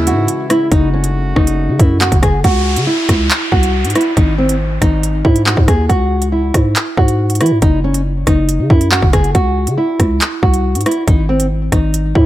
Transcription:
0.00 0.14 D#2 loud
0.00 0.70 C#3 medium
0.00 0.70 E3 medium
0.00 2.41 G#3 medium
0.00 0.70 E4 medium
0.07 0.48 F#4 medium
0.07 closed hi-hat medium
0.12 0.28 G#2 loud
0.28 closed hi-hat medium
0.50 0.67 E4 medium
0.50 cross-stick loud
0.50 closed hi-hat medium
0.72 1.34 F#1 loud
0.72 2.43 C#3 medium
0.72 2.43 A3 medium
0.72 0.88 D#4 loud
0.72 2.43 F#4 medium
0.72 kick loud
0.72 closed hi-hat medium
0.93 1.10 C#4 medium
1.04 closed hi-hat medium
1.36 1.70 F#1 loud
1.36 1.77 D#4 medium
1.36 kick loud
1.36 cross-stick medium
1.47 closed hi-hat medium
1.69 1.79 C#3 loud
1.80 2.11 F#2 loud
1.80 1.96 E4 medium
1.80 kick loud
1.80 closed hi-hat medium
2.01 2.18 F#4 medium
2.01 clap loud
2.01 closed hi-hat medium
2.12 2.22 F#1 loud
2.12 kick loud
2.12 closed hi-hat medium
2.22 2.43 F#1 loud
2.22 2.39 G#4 medium
2.22 kick loud
2.22 cross-stick loud
2.22 closed hi-hat medium
2.44 2.78 C#2 loud
2.44 2.85 F#4 loud
2.44 kick loud
2.44 closed hi-hat medium
2.44 downlifter medium
2.76 2.87 C#3 loud
2.76 closed hi-hat medium
2.87 3.28 E4 medium
3.09 3.30 C#2 loud
3.09 kick medium
3.09 cross-stick medium
3.09 closed hi-hat medium
3.31 clap loud
3.31 closed hi-hat medium
3.52 3.86 C2 loud
3.52 3.93 F#4 medium
3.52 kick loud
3.63 closed hi-hat medium
3.85 3.95 G#2 medium
3.85 closed hi-hat medium
3.90 closed hi-hat medium
3.95 4.12 E4 medium
3.95 cross-stick loud
3.95 closed hi-hat medium
4.01 closed hi-hat medium
4.17 4.79 G#1 loud
4.17 4.34 D#4 loud
4.17 kick loud
4.17 closed hi-hat medium
4.38 4.55 C4 medium
4.49 closed hi-hat medium
4.82 5.23 G#1 loud
4.82 5.22 D#4 medium
4.82 kick medium
4.82 cross-stick medium
4.82 closed hi-hat medium
5.03 closed hi-hat medium
5.25 5.56 G#2 loud
5.25 5.41 E4 medium
5.25 kick loud
5.36 closed hi-hat medium
5.46 5.63 F#4 medium
5.46 clap loud
5.57 5.68 G#2 loud
5.57 kick loud
5.68 5.89 D#2 loud
5.68 5.85 G#4 medium
5.68 kick loud
5.68 cross-stick loud
5.68 closed hi-hat medium
5.89 6.52 C#2 loud
5.89 6.30 F#4 loud
5.89 kick loud
5.89 closed hi-hat medium
6.22 closed hi-hat medium
6.32 6.73 E4 medium
6.54 6.75 G#2 loud
6.54 kick loud
6.54 cross-stick medium
6.54 closed hi-hat medium
6.76 clap loud
6.76 closed hi-hat medium
6.97 7.42 G#2 loud
6.97 7.38 F#4 medium
6.97 kick loud
7.08 closed hi-hat medium
7.30 closed hi-hat medium
7.35 closed hi-hat medium
7.41 7.53 E3 medium
7.41 7.58 E4 medium
7.41 cross-stick loud
7.41 closed hi-hat medium
7.46 closed hi-hat medium
7.51 7.62 G#2 loud
7.62 8.24 F#1 loud
7.62 7.79 D#4 loud
7.62 kick loud
7.62 closed hi-hat medium
7.84 8.01 C#4 medium
7.94 closed hi-hat medium
8.27 8.61 F#1 loud
8.27 8.67 D#4 medium
8.27 kick medium
8.27 cross-stick medium
8.27 closed hi-hat medium
8.49 closed hi-hat medium
8.59 8.70 C#3 loud
8.70 9.01 F#2 loud
8.70 8.87 E4 medium
8.70 kick loud
8.81 closed hi-hat medium
8.92 9.08 F#4 medium
8.92 clap loud
9.02 9.13 F#1 loud
9.02 kick loud
9.13 9.34 F#1 loud
9.13 9.30 G#4 medium
9.13 kick loud
9.13 cross-stick loud
9.13 closed hi-hat medium
9.24 closed hi-hat soft
9.35 9.69 C#2 loud
9.35 9.76 F#4 loud
9.35 kick loud
9.35 closed hi-hat medium
9.67 9.78 C#3 loud
9.67 closed hi-hat medium
9.78 10.18 E4 medium
10.00 10.20 C#2 loud
10.00 kick medium
10.00 cross-stick medium
10.00 closed hi-hat medium
10.21 clap loud
10.21 closed hi-hat medium
10.43 10.77 C2 loud
10.43 10.83 F#4 medium
10.43 kick loud
10.54 closed hi-hat medium
10.75 10.85 G#2 loud
10.75 closed hi-hat medium
10.81 closed hi-hat medium
10.86 11.03 E4 medium
10.86 cross-stick loud
10.86 closed hi-hat medium
10.91 closed hi-hat medium
11.08 11.70 G#1 loud
11.08 11.24 D#4 loud
11.08 kick loud
11.08 closed hi-hat medium
11.29 11.46 C4 medium
11.40 closed hi-hat medium
11.72 12.14 G#1 loud
11.72 12.13 D#4 medium
11.72 kick medium
11.72 cross-stick medium
11.72 closed hi-hat medium
11.94 closed hi-hat medium
12.15 12.25 G#2 loud
12.15 12.25 E4 medium
12.15 kick loud

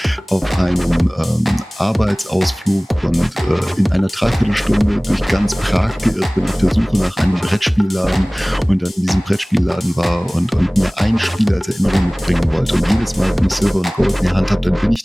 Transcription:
0.04 kick loud
0.18 cross-stick medium
0.28 open hi-hat loud
0.42 0.74 G#1 medium
0.52 kick loud
0.52 clap loud
0.76 0.98 F1 medium
0.76 open hi-hat medium
1.00 kick loud
1.24 open hi-hat loud
1.47 kick loud
1.47 clap loud
1.71 open hi-hat medium
1.95 kick loud
2.08 cross-stick medium
2.08 clap soft
2.19 open hi-hat loud
2.43 kick loud
2.43 clap loud
2.66 open hi-hat medium
2.90 3.25 F1 medium
2.90 kick loud
3.14 open hi-hat loud
3.38 kick loud
3.38 clap loud
3.51 3.73 F2 medium
3.62 open hi-hat medium
3.85 kick loud
3.99 cross-stick medium
4.09 open hi-hat loud
4.23 4.55 F1 medium
4.33 kick loud
4.33 clap loud
4.57 4.79 F1 medium
4.57 open hi-hat medium
4.81 5.16 F1 medium
4.81 kick loud
5.04 open hi-hat loud
5.18 5.27 F1 medium
5.28 5.74 F1 medium
5.28 kick loud
5.28 clap loud
5.52 cross-stick medium
5.52 open hi-hat loud
5.76 5.98 F1 loud
5.76 kick loud
5.89 cross-stick medium
5.89 clap soft
6.00 6.11 F1 medium
6.00 open hi-hat loud
6.23 kick loud
6.23 clap loud
6.37 6.70 F1 medium
6.47 open hi-hat medium
6.71 7.06 F1 medium
6.71 kick loud
6.95 open hi-hat loud
7.19 kick loud
7.19 clap loud
7.32 7.54 F2 loud
7.43 cross-stick medium
7.43 open hi-hat medium
7.66 kick loud
7.80 cross-stick medium
7.90 open hi-hat loud
8.04 8.36 G#1 medium
8.14 kick loud
8.14 clap loud
8.38 8.60 F1 loud
8.38 open hi-hat medium
8.62 kick loud
8.85 open hi-hat loud
9.09 kick loud
9.09 clap loud
9.33 open hi-hat medium
9.57 kick loud
9.70 cross-stick medium
9.70 clap soft
9.81 open hi-hat loud
10.04 kick loud
10.04 clap loud
10.28 open hi-hat medium
10.52 10.87 F1 medium
10.52 kick loud
10.76 open hi-hat medium
11.00 kick loud
11.00 clap loud
11.13 11.35 F2 medium
11.23 cross-stick medium
11.23 open hi-hat medium
11.47 kick loud
11.61 cross-stick medium
11.71 open hi-hat loud
11.85 12.17 F1 medium
11.95 kick loud
11.95 clap loud
12.19 12.41 F1 medium
12.19 open hi-hat medium
12.43 12.78 F1 medium
12.43 kick loud
12.66 open hi-hat medium
12.80 12.89 F1 loud
12.90 13.12 F1 loud
12.90 kick loud
12.90 clap loud
13.14 13.36 F1 loud
13.14 open hi-hat medium
13.38 13.73 F1 loud
13.38 kick loud
13.51 cross-stick medium
13.51 clap soft
13.62 open hi-hat loud
13.85 clap loud
13.99 14.31 F1 loud
14.09 open hi-hat medium
14.33 14.96 F1 medium
14.71 tambourine soft

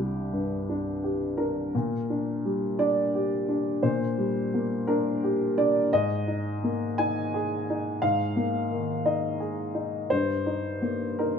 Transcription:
0.00 1.69 C2 soft
0.00 0.55 G3 soft
0.00 0.69 D4 soft
0.00 1.02 G4 medium
0.33 0.89 G2 soft
0.69 1.25 D4 soft
1.04 1.59 G4 soft
1.37 1.73 D4 soft
1.37 2.77 A#4 medium
1.75 3.78 A#2 soft
2.10 2.65 D4 soft
2.45 2.99 G3 soft
2.79 3.33 D4 soft
2.79 3.82 D5 medium
3.15 3.69 G4 soft
3.48 4.03 D4 soft
3.83 5.85 A#2 soft
3.83 4.86 C5 medium
4.18 4.73 G3 soft
4.54 5.08 A#3 soft
4.87 5.41 D4 soft
4.87 5.55 A#4 medium
5.23 5.76 G4 soft
5.58 5.90 D4 soft
5.58 5.90 D5 medium
5.93 8.00 G#2 soft
5.93 7.00 D#5 medium
6.28 6.85 D#4 soft
6.64 7.21 A#3 soft
6.98 7.55 D#4 soft
6.98 8.02 G#5 medium
7.34 7.88 G#4 soft
7.70 8.23 D#4 soft
8.02 10.06 G#2 soft
8.02 9.04 F5 medium
8.36 8.91 A#3 soft
8.71 9.26 D#3 soft
9.05 9.61 D#4 soft
9.05 9.75 D#5 soft
9.40 9.96 G#4 soft
9.74 10.10 D#4 soft
10.10 11.38 G2 soft
10.10 11.19 C5 medium
10.46 11.04 D#4 soft
10.82 11.38 A#3 soft
11.19 11.38 D#4 soft
11.19 11.38 A#4 medium

